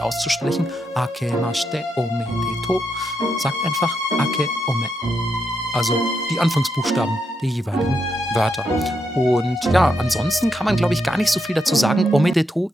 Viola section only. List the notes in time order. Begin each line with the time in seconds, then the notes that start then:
0.46 F3 C#4
1.34 F3 C#4
3.22 F#3 A#3
4.13 F#3 A#3
5.94 A#3 C#4
6.86 A#3 C#4
7.76 A#3 C#4
8.69 F#3 D#4
9.66 A3 C4
11.70 A#3 C#4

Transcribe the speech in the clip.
auszusprechen. Akemashite Omedeto. sagt einfach Ake Ome. Also die Anfangsbuchstaben der jeweiligen Wörter. Und ja, ansonsten kann man, glaube ich, gar nicht so viel dazu sagen. Omedeto